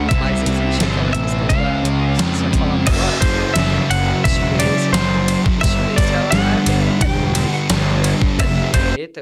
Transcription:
0.08 C2 C3 G3 C4 E5, kick, closed hi-hat
0.46 C2, closed hi-hat
0.78 G1 C3 G3 C4, snare, closed hi-hat
1.13 A1 E5, closed hi-hat
1.49 C#2 C#3 G#3 C#4 F5, kick, closed hi-hat
1.83 C#2, closed hi-hat
2.17 F2 C#3 G#3 C#4, snare, closed hi-hat
2.53 kick, closed hi-hat
2.86 F#1 F#2 C#3 F#3 E5, kick, crash, ride
3.21 F#1 C#3 F#3 C5, kick, ride
3.54 F#1 F#2 C#3 E5, snare, ride
3.59 F#3
3.90 F#1 F#5, ride
4.24 E1 F#2 C#3 F#3 E5, kick, ride
4.59 D5, ride
4.93 F#1 F#2 C#3 C5, snare, ride
4.97 F#3
5.28 ride
5.46 kick
5.61 G1 G2 D3 E5, kick, ride
5.66 G3
5.96 G1 G3 D5, kick, ride
6.02 D3
6.31 G1 G2 D3 F#5, snare, ride
6.35 G3
6.66 G1, ride
6.85 E5
7.01 E1 G2 D3 G3 G5, kick, ride
7.35 ride
7.48 F#5
7.70 G1 G2 D3 G3, snare, ride
8.04 ride
8.22 kick
8.38 F#1 F#2 C#3 F#3 E5, kick, ride
8.73 F#1 C#3 F#3 C5, kick, ride

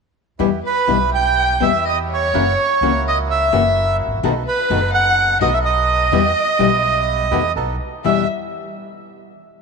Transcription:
0.39 E2 B2 E3 G3 B3 E4 G4
0.63 B4
0.87 B1 B2 E3 G3 B3 E4 G4
1.14 G5
1.60 E2 B2 E3 G3 B3 E4 G4 E5
1.85 D#5
2.10 C#5
2.14 C#5
2.33 F#1 C#3 E3 A#3 C#4 E4 F#4
2.81 C#2 C#3 E3 A#3 C#4 E4 F#4
3.08 D#5
3.31 E5
3.52 F#1 C#3 E3 A#3 C#4 E4 F#4
4.06 G#1
4.12 A1
4.17 A#1
4.23 B1 B2 D#3 A3 B3 D#4 F#4 A4
4.45 B4
4.70 F#1 B2 D#3 A3 B3 D#4 F#4 A4
4.92 F#5
5.41 B1 B2 D#3 A3 B3 D#4 F#4 A4 D#5
5.53 E5
5.65 D#5
6.12 E2 B2 E3 G3 B3 E4 G4
6.59 B1 B2 E3 G3 B3 E4 G4
7.30 E2 B2 D#3 A3 B3 E4 F#4 G4
7.55 B1 B3 D#4 A4
8.04 E2 B2 E3 G3 B3 E4 G4 E5

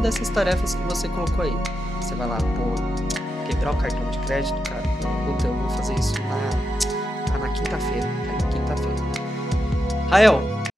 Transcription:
Already playing: D#1 D#3 F#3 A#3 C#4 F4 F5 C#6
0.14 finger snap, closed hi-hat
0.52 D#1, kick, closed hi-hat
0.90 closed hi-hat
1.27 D#1, kick, closed hi-hat
1.65 finger snap, closed hi-hat
2.02 closed hi-hat
2.37 F#1 D#3 F#3 A#3 D#5 A#5, kick, closed hi-hat
2.41 C#4 F#4
2.77 closed hi-hat
2.97 closed hi-hat
3.14 finger snap, closed hi-hat
3.51 F#1, kick, closed hi-hat
3.72 F#1, kick
3.90 closed hi-hat
4.27 closed hi-hat
4.65 finger snap, closed hi-hat
4.85 G#1, kick
5.00 D#3 F#3 G#3 G#4 F#5 B5, closed hi-hat
5.04 B3 F#4
5.23 B1
5.39 G#1, kick, closed hi-hat
5.77 closed hi-hat
5.97 G#2, kick, closed hi-hat
6.14 finger snap, closed hi-hat
6.51 G#1, kick, closed hi-hat
6.90 closed hi-hat
7.27 G#1, kick, closed hi-hat
7.63 D#3 F#3 G#3 B3 F#4, finger snap, closed hi-hat
8.02 B2, closed hi-hat
8.23 G#1
8.37 C#2 C#3 F3 G#3 B4 F5 C#6, kick, closed hi-hat
8.41 B3 F4
8.77 closed hi-hat
8.97 closed hi-hat
9.14 finger snap, closed hi-hat
9.51 C#2, kick, closed hi-hat
9.72 C#2, kick
9.90 closed hi-hat
10.27 closed hi-hat
10.48 G#2
10.65 finger snap, closed hi-hat

